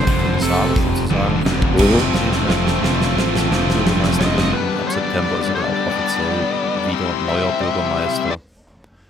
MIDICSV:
0, 0, Header, 1, 9, 480
1, 0, Start_track
1, 0, Tempo, 687285
1, 1252, Time_signature, 4, 2, 24, 8
1, 5837, End_track
2, 0, Start_track
2, 0, Title_t, "Lead electric guitar"
2, 0, Program_c, 0, 29
2, 0, Note_on_c, 0, 72, 94
2, 284, Note_off_c, 0, 72, 0
2, 298, Note_on_c, 0, 69, 106
2, 528, Note_off_c, 0, 69, 0
2, 2929, Note_on_c, 0, 75, 101
2, 3166, Note_on_c, 0, 71, 92
2, 3178, Note_off_c, 0, 75, 0
2, 3401, Note_on_c, 0, 74, 101
2, 3416, Note_off_c, 0, 71, 0
2, 3858, Note_off_c, 0, 74, 0
2, 3877, Note_on_c, 0, 74, 96
2, 4816, Note_off_c, 0, 74, 0
2, 5088, Note_on_c, 0, 76, 106
2, 5310, Note_off_c, 0, 76, 0
2, 5318, Note_on_c, 0, 76, 114
2, 5800, Note_off_c, 0, 76, 0
2, 5803, Note_on_c, 0, 74, 108
2, 5837, Note_off_c, 0, 74, 0
2, 5837, End_track
3, 0, Start_track
3, 0, Title_t, "Reed electric piano"
3, 0, Program_c, 1, 4
3, 1250, Note_on_c, 1, 60, 115
3, 1254, Note_on_c, 1, 65, 98
3, 1261, Note_on_c, 1, 69, 99
3, 1263, Note_on_c, 1, 72, 124
3, 1443, Note_off_c, 1, 60, 0
3, 1445, Note_off_c, 1, 65, 0
3, 1448, Note_off_c, 1, 69, 0
3, 1450, Note_off_c, 1, 72, 0
3, 1487, Note_on_c, 1, 60, 87
3, 1491, Note_on_c, 1, 65, 76
3, 1497, Note_on_c, 1, 69, 78
3, 1499, Note_on_c, 1, 72, 90
3, 1682, Note_off_c, 1, 60, 0
3, 1683, Note_off_c, 1, 65, 0
3, 1686, Note_off_c, 1, 69, 0
3, 1687, Note_off_c, 1, 72, 0
3, 1731, Note_on_c, 1, 65, 82
3, 1732, Note_on_c, 1, 60, 91
3, 1735, Note_on_c, 1, 69, 81
3, 1741, Note_on_c, 1, 72, 98
3, 1924, Note_off_c, 1, 60, 0
3, 1924, Note_off_c, 1, 65, 0
3, 1926, Note_off_c, 1, 69, 0
3, 1929, Note_off_c, 1, 72, 0
3, 1977, Note_on_c, 1, 60, 89
3, 1978, Note_on_c, 1, 65, 85
3, 1981, Note_on_c, 1, 69, 88
3, 1985, Note_on_c, 1, 72, 102
3, 2167, Note_off_c, 1, 60, 0
3, 2167, Note_off_c, 1, 65, 0
3, 2169, Note_off_c, 1, 69, 0
3, 2171, Note_off_c, 1, 72, 0
3, 2213, Note_on_c, 1, 60, 116
3, 2218, Note_on_c, 1, 65, 103
3, 2221, Note_on_c, 1, 69, 101
3, 2222, Note_on_c, 1, 72, 127
3, 2404, Note_off_c, 1, 60, 0
3, 2407, Note_off_c, 1, 65, 0
3, 2409, Note_off_c, 1, 69, 0
3, 2409, Note_off_c, 1, 72, 0
3, 2446, Note_on_c, 1, 60, 92
3, 2451, Note_on_c, 1, 65, 83
3, 2454, Note_on_c, 1, 69, 86
3, 2458, Note_on_c, 1, 72, 104
3, 2641, Note_off_c, 1, 60, 0
3, 2643, Note_off_c, 1, 65, 0
3, 2645, Note_off_c, 1, 69, 0
3, 2647, Note_off_c, 1, 72, 0
3, 2688, Note_on_c, 1, 60, 100
3, 2692, Note_on_c, 1, 65, 83
3, 2694, Note_on_c, 1, 69, 87
3, 2701, Note_on_c, 1, 72, 100
3, 2882, Note_off_c, 1, 60, 0
3, 2884, Note_off_c, 1, 65, 0
3, 2885, Note_off_c, 1, 69, 0
3, 2888, Note_off_c, 1, 72, 0
3, 2927, Note_on_c, 1, 60, 93
3, 2935, Note_on_c, 1, 65, 90
3, 2938, Note_on_c, 1, 69, 87
3, 2939, Note_on_c, 1, 72, 108
3, 3121, Note_off_c, 1, 60, 0
3, 3125, Note_off_c, 1, 65, 0
3, 3127, Note_off_c, 1, 69, 0
3, 3127, Note_off_c, 1, 72, 0
3, 5837, End_track
4, 0, Start_track
4, 0, Title_t, "Overdriven electric guitar"
4, 0, Program_c, 2, 29
4, 1253, Note_on_c, 2, 65, 103
4, 1488, Note_off_c, 2, 65, 0
4, 1497, Note_on_c, 2, 65, 95
4, 1726, Note_off_c, 2, 65, 0
4, 1735, Note_on_c, 2, 65, 113
4, 1968, Note_off_c, 2, 65, 0
4, 1977, Note_on_c, 2, 65, 103
4, 2208, Note_off_c, 2, 65, 0
4, 2216, Note_on_c, 2, 65, 103
4, 2446, Note_off_c, 2, 65, 0
4, 2454, Note_on_c, 2, 65, 109
4, 2688, Note_off_c, 2, 65, 0
4, 2696, Note_on_c, 2, 65, 95
4, 2932, Note_off_c, 2, 65, 0
4, 2941, Note_on_c, 2, 65, 98
4, 3162, Note_off_c, 2, 65, 0
4, 5837, End_track
5, 0, Start_track
5, 0, Title_t, "Steel-string acoustic guitar"
5, 0, Program_c, 3, 25
5, 0, Note_on_c, 3, 53, 69
5, 0, Note_on_c, 3, 60, 64
5, 0, Note_on_c, 3, 65, 71
5, 0, Note_on_c, 3, 69, 73
5, 275, Note_off_c, 3, 53, 0
5, 282, Note_off_c, 3, 60, 0
5, 283, Note_on_c, 3, 53, 85
5, 288, Note_off_c, 3, 65, 0
5, 290, Note_on_c, 3, 60, 81
5, 293, Note_off_c, 3, 69, 0
5, 296, Note_on_c, 3, 65, 90
5, 301, Note_on_c, 3, 69, 92
5, 752, Note_off_c, 3, 53, 0
5, 760, Note_on_c, 3, 53, 70
5, 764, Note_off_c, 3, 60, 0
5, 771, Note_off_c, 3, 65, 0
5, 773, Note_on_c, 3, 60, 73
5, 777, Note_off_c, 3, 69, 0
5, 779, Note_on_c, 3, 65, 75
5, 790, Note_on_c, 3, 69, 80
5, 1240, Note_off_c, 3, 53, 0
5, 1247, Note_off_c, 3, 60, 0
5, 1248, Note_on_c, 3, 53, 85
5, 1252, Note_off_c, 3, 65, 0
5, 1255, Note_on_c, 3, 60, 89
5, 1259, Note_off_c, 3, 69, 0
5, 1260, Note_on_c, 3, 65, 100
5, 1268, Note_on_c, 3, 69, 98
5, 1484, Note_off_c, 3, 69, 0
5, 1490, Note_off_c, 3, 53, 0
5, 1493, Note_on_c, 3, 69, 64
5, 1494, Note_off_c, 3, 60, 0
5, 1496, Note_off_c, 3, 65, 0
5, 1504, Note_on_c, 3, 65, 60
5, 1516, Note_on_c, 3, 60, 56
5, 1732, Note_off_c, 3, 69, 0
5, 1738, Note_off_c, 3, 65, 0
5, 1738, Note_on_c, 3, 53, 92
5, 1739, Note_off_c, 3, 60, 0
5, 1747, Note_on_c, 3, 60, 98
5, 1749, Note_on_c, 3, 65, 101
5, 1754, Note_on_c, 3, 69, 102
5, 1970, Note_off_c, 3, 69, 0
5, 1975, Note_off_c, 3, 53, 0
5, 1979, Note_on_c, 3, 69, 60
5, 1980, Note_off_c, 3, 60, 0
5, 1980, Note_off_c, 3, 65, 0
5, 1992, Note_on_c, 3, 65, 62
5, 1999, Note_on_c, 3, 60, 48
5, 2215, Note_off_c, 3, 69, 0
5, 2218, Note_on_c, 3, 53, 70
5, 2220, Note_off_c, 3, 60, 0
5, 2222, Note_off_c, 3, 65, 0
5, 2229, Note_on_c, 3, 60, 78
5, 2236, Note_on_c, 3, 65, 80
5, 2248, Note_on_c, 3, 69, 75
5, 2447, Note_off_c, 3, 69, 0
5, 2455, Note_off_c, 3, 53, 0
5, 2456, Note_on_c, 3, 69, 70
5, 2458, Note_off_c, 3, 65, 0
5, 2460, Note_off_c, 3, 60, 0
5, 2466, Note_on_c, 3, 65, 63
5, 2478, Note_on_c, 3, 60, 58
5, 2685, Note_off_c, 3, 60, 0
5, 2685, Note_on_c, 3, 53, 94
5, 2693, Note_off_c, 3, 65, 0
5, 2693, Note_on_c, 3, 60, 97
5, 2694, Note_off_c, 3, 69, 0
5, 2701, Note_on_c, 3, 65, 106
5, 2704, Note_on_c, 3, 69, 102
5, 3168, Note_off_c, 3, 53, 0
5, 3172, Note_off_c, 3, 60, 0
5, 3176, Note_off_c, 3, 65, 0
5, 3178, Note_off_c, 3, 69, 0
5, 5837, End_track
6, 0, Start_track
6, 0, Title_t, "Tonewheel organ"
6, 0, Program_c, 4, 16
6, 0, Note_on_c, 4, 57, 75
6, 0, Note_on_c, 4, 60, 74
6, 0, Note_on_c, 4, 65, 81
6, 0, Note_on_c, 4, 72, 81
6, 1225, Note_off_c, 4, 72, 0
6, 1226, Note_off_c, 4, 57, 0
6, 1227, Note_off_c, 4, 60, 0
6, 1227, Note_off_c, 4, 65, 0
6, 1255, Note_on_c, 4, 65, 73
6, 1256, Note_on_c, 4, 60, 73
6, 1257, Note_on_c, 4, 57, 73
6, 1257, Note_on_c, 4, 72, 70
6, 3154, Note_off_c, 4, 60, 0
6, 3154, Note_off_c, 4, 65, 0
6, 3155, Note_off_c, 4, 57, 0
6, 3155, Note_off_c, 4, 72, 0
6, 3173, Note_on_c, 4, 55, 75
6, 3175, Note_on_c, 4, 59, 73
6, 3178, Note_on_c, 4, 71, 77
6, 3179, Note_on_c, 4, 62, 78
6, 4827, Note_off_c, 4, 55, 0
6, 4835, Note_off_c, 4, 59, 0
6, 4836, Note_on_c, 4, 55, 78
6, 4837, Note_off_c, 4, 62, 0
6, 4837, Note_off_c, 4, 71, 0
6, 4838, Note_on_c, 4, 64, 81
6, 4841, Note_on_c, 4, 60, 82
6, 4842, Note_on_c, 4, 76, 77
6, 5837, Note_off_c, 4, 55, 0
6, 5837, Note_off_c, 4, 60, 0
6, 5837, Note_off_c, 4, 64, 0
6, 5837, Note_off_c, 4, 76, 0
6, 5837, End_track
7, 0, Start_track
7, 0, Title_t, "Overdriven electric guitar"
7, 0, Program_c, 5, 29
7, 48, Note_on_c, 5, 41, 74
7, 53, Note_on_c, 5, 50, 88
7, 266, Note_off_c, 5, 41, 0
7, 269, Note_off_c, 5, 50, 0
7, 291, Note_on_c, 5, 41, 89
7, 294, Note_on_c, 5, 48, 101
7, 724, Note_off_c, 5, 41, 0
7, 725, Note_off_c, 5, 48, 0
7, 768, Note_on_c, 5, 41, 85
7, 772, Note_on_c, 5, 50, 96
7, 986, Note_off_c, 5, 41, 0
7, 988, Note_off_c, 5, 50, 0
7, 1016, Note_on_c, 5, 41, 83
7, 1022, Note_on_c, 5, 50, 78
7, 1230, Note_off_c, 5, 41, 0
7, 1233, Note_off_c, 5, 50, 0
7, 1254, Note_on_c, 5, 41, 88
7, 1255, Note_on_c, 5, 48, 92
7, 1256, Note_on_c, 5, 53, 91
7, 1261, Note_on_c, 5, 57, 100
7, 1264, Note_on_c, 5, 60, 96
7, 1484, Note_off_c, 5, 41, 0
7, 1485, Note_off_c, 5, 48, 0
7, 1489, Note_off_c, 5, 53, 0
7, 1491, Note_off_c, 5, 57, 0
7, 1492, Note_on_c, 5, 41, 91
7, 1493, Note_off_c, 5, 60, 0
7, 1494, Note_on_c, 5, 48, 88
7, 1498, Note_on_c, 5, 53, 98
7, 1499, Note_on_c, 5, 57, 90
7, 1501, Note_on_c, 5, 60, 94
7, 1719, Note_off_c, 5, 41, 0
7, 1721, Note_off_c, 5, 48, 0
7, 1726, Note_off_c, 5, 53, 0
7, 1727, Note_on_c, 5, 41, 98
7, 1728, Note_off_c, 5, 60, 0
7, 1729, Note_off_c, 5, 57, 0
7, 1730, Note_on_c, 5, 48, 91
7, 1734, Note_on_c, 5, 53, 104
7, 1737, Note_on_c, 5, 57, 102
7, 1737, Note_on_c, 5, 60, 110
7, 1960, Note_off_c, 5, 41, 0
7, 1963, Note_off_c, 5, 48, 0
7, 1964, Note_off_c, 5, 53, 0
7, 1967, Note_off_c, 5, 60, 0
7, 1968, Note_off_c, 5, 57, 0
7, 1968, Note_on_c, 5, 41, 84
7, 1972, Note_on_c, 5, 48, 87
7, 1972, Note_on_c, 5, 53, 93
7, 1975, Note_on_c, 5, 60, 90
7, 1976, Note_on_c, 5, 57, 92
7, 2200, Note_off_c, 5, 41, 0
7, 2205, Note_off_c, 5, 48, 0
7, 2206, Note_off_c, 5, 53, 0
7, 2209, Note_on_c, 5, 41, 87
7, 2210, Note_off_c, 5, 57, 0
7, 2211, Note_off_c, 5, 60, 0
7, 2213, Note_on_c, 5, 48, 88
7, 2215, Note_on_c, 5, 53, 87
7, 2218, Note_on_c, 5, 57, 99
7, 2220, Note_on_c, 5, 60, 104
7, 2443, Note_off_c, 5, 41, 0
7, 2450, Note_off_c, 5, 48, 0
7, 2451, Note_on_c, 5, 41, 97
7, 2452, Note_off_c, 5, 57, 0
7, 2453, Note_off_c, 5, 53, 0
7, 2456, Note_off_c, 5, 60, 0
7, 2458, Note_on_c, 5, 48, 114
7, 2460, Note_on_c, 5, 57, 110
7, 2461, Note_on_c, 5, 53, 109
7, 2464, Note_on_c, 5, 60, 113
7, 2685, Note_off_c, 5, 41, 0
7, 2686, Note_off_c, 5, 48, 0
7, 2691, Note_off_c, 5, 53, 0
7, 2692, Note_off_c, 5, 57, 0
7, 2693, Note_on_c, 5, 41, 83
7, 2695, Note_off_c, 5, 60, 0
7, 2695, Note_on_c, 5, 48, 93
7, 2700, Note_on_c, 5, 53, 84
7, 2700, Note_on_c, 5, 57, 93
7, 2703, Note_on_c, 5, 60, 103
7, 2929, Note_off_c, 5, 41, 0
7, 2932, Note_off_c, 5, 48, 0
7, 2936, Note_off_c, 5, 53, 0
7, 2936, Note_off_c, 5, 57, 0
7, 2938, Note_on_c, 5, 41, 85
7, 2940, Note_off_c, 5, 60, 0
7, 2941, Note_on_c, 5, 48, 83
7, 2944, Note_on_c, 5, 53, 90
7, 2945, Note_on_c, 5, 57, 91
7, 2949, Note_on_c, 5, 60, 94
7, 3160, Note_off_c, 5, 41, 0
7, 3162, Note_off_c, 5, 48, 0
7, 3163, Note_off_c, 5, 53, 0
7, 3164, Note_off_c, 5, 57, 0
7, 3166, Note_off_c, 5, 60, 0
7, 3171, Note_on_c, 5, 43, 88
7, 3174, Note_on_c, 5, 50, 85
7, 3178, Note_on_c, 5, 55, 91
7, 3184, Note_on_c, 5, 59, 99
7, 3188, Note_on_c, 5, 62, 93
7, 4110, Note_off_c, 5, 43, 0
7, 4118, Note_off_c, 5, 50, 0
7, 4118, Note_on_c, 5, 43, 79
7, 4123, Note_off_c, 5, 59, 0
7, 4125, Note_off_c, 5, 62, 0
7, 4127, Note_off_c, 5, 55, 0
7, 4128, Note_on_c, 5, 50, 84
7, 4130, Note_on_c, 5, 55, 92
7, 4133, Note_on_c, 5, 59, 93
7, 4136, Note_on_c, 5, 62, 100
7, 4830, Note_off_c, 5, 43, 0
7, 4834, Note_off_c, 5, 50, 0
7, 4835, Note_off_c, 5, 55, 0
7, 4837, Note_off_c, 5, 59, 0
7, 4837, Note_on_c, 5, 48, 96
7, 4838, Note_off_c, 5, 62, 0
7, 4844, Note_on_c, 5, 55, 92
7, 4851, Note_on_c, 5, 60, 102
7, 4857, Note_on_c, 5, 64, 108
7, 5788, Note_off_c, 5, 48, 0
7, 5792, Note_off_c, 5, 55, 0
7, 5792, Note_off_c, 5, 64, 0
7, 5800, Note_on_c, 5, 64, 88
7, 5804, Note_off_c, 5, 60, 0
7, 5806, Note_on_c, 5, 60, 92
7, 5812, Note_on_c, 5, 55, 79
7, 5837, Note_off_c, 5, 55, 0
7, 5837, Note_off_c, 5, 60, 0
7, 5837, Note_off_c, 5, 64, 0
7, 5837, End_track
8, 0, Start_track
8, 0, Title_t, "Fingered electric bass"
8, 0, Program_c, 6, 33
8, 54, Note_on_c, 6, 29, 92
8, 274, Note_off_c, 6, 29, 0
8, 292, Note_on_c, 6, 29, 88
8, 513, Note_off_c, 6, 29, 0
8, 533, Note_on_c, 6, 29, 99
8, 754, Note_off_c, 6, 29, 0
8, 773, Note_on_c, 6, 29, 88
8, 994, Note_off_c, 6, 29, 0
8, 1015, Note_on_c, 6, 29, 93
8, 1234, Note_off_c, 6, 29, 0
8, 1253, Note_on_c, 6, 29, 98
8, 1480, Note_off_c, 6, 29, 0
8, 1496, Note_on_c, 6, 29, 92
8, 1721, Note_off_c, 6, 29, 0
8, 1737, Note_on_c, 6, 29, 86
8, 1962, Note_off_c, 6, 29, 0
8, 1971, Note_on_c, 6, 29, 79
8, 2198, Note_off_c, 6, 29, 0
8, 2212, Note_on_c, 6, 33, 94
8, 2439, Note_off_c, 6, 33, 0
8, 2454, Note_on_c, 6, 29, 93
8, 2680, Note_off_c, 6, 29, 0
8, 2695, Note_on_c, 6, 29, 85
8, 2921, Note_off_c, 6, 29, 0
8, 2936, Note_on_c, 6, 29, 91
8, 3161, Note_off_c, 6, 29, 0
8, 5837, End_track
9, 0, Start_track
9, 0, Title_t, "Drums"
9, 50, Note_on_c, 9, 46, 60
9, 51, Note_on_c, 9, 36, 94
9, 119, Note_off_c, 9, 46, 0
9, 121, Note_off_c, 9, 36, 0
9, 292, Note_on_c, 9, 46, 81
9, 362, Note_off_c, 9, 46, 0
9, 531, Note_on_c, 9, 46, 56
9, 532, Note_on_c, 9, 36, 89
9, 601, Note_off_c, 9, 46, 0
9, 602, Note_off_c, 9, 36, 0
9, 773, Note_on_c, 9, 48, 63
9, 843, Note_off_c, 9, 48, 0
9, 1022, Note_on_c, 9, 38, 99
9, 1092, Note_off_c, 9, 38, 0
9, 1133, Note_on_c, 9, 36, 90
9, 1203, Note_off_c, 9, 36, 0
9, 1249, Note_on_c, 9, 49, 121
9, 1253, Note_on_c, 9, 36, 111
9, 1258, Note_on_c, 9, 38, 63
9, 1319, Note_off_c, 9, 49, 0
9, 1323, Note_off_c, 9, 36, 0
9, 1328, Note_off_c, 9, 38, 0
9, 1381, Note_on_c, 9, 38, 63
9, 1451, Note_off_c, 9, 38, 0
9, 1498, Note_on_c, 9, 38, 74
9, 1567, Note_off_c, 9, 38, 0
9, 1621, Note_on_c, 9, 38, 61
9, 1691, Note_off_c, 9, 38, 0
9, 1746, Note_on_c, 9, 38, 82
9, 1815, Note_off_c, 9, 38, 0
9, 1866, Note_on_c, 9, 38, 73
9, 1936, Note_off_c, 9, 38, 0
9, 1986, Note_on_c, 9, 38, 90
9, 2056, Note_off_c, 9, 38, 0
9, 2107, Note_on_c, 9, 38, 73
9, 2176, Note_off_c, 9, 38, 0
9, 2224, Note_on_c, 9, 38, 92
9, 2294, Note_off_c, 9, 38, 0
9, 2343, Note_on_c, 9, 38, 77
9, 2413, Note_off_c, 9, 38, 0
9, 2460, Note_on_c, 9, 38, 88
9, 2530, Note_off_c, 9, 38, 0
9, 2583, Note_on_c, 9, 38, 88
9, 2653, Note_off_c, 9, 38, 0
9, 2700, Note_on_c, 9, 38, 107
9, 2770, Note_off_c, 9, 38, 0
9, 2820, Note_on_c, 9, 38, 92
9, 2890, Note_off_c, 9, 38, 0
9, 2938, Note_on_c, 9, 38, 107
9, 3008, Note_off_c, 9, 38, 0
9, 3059, Note_on_c, 9, 38, 97
9, 3129, Note_off_c, 9, 38, 0
9, 5837, End_track
0, 0, End_of_file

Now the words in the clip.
noch kommissarisch sozusagen für die mhm. zurückgetretene CDU-Bürgermeisterin und ab September ist er dann auch offiziell wieder neuer Bürgermeister.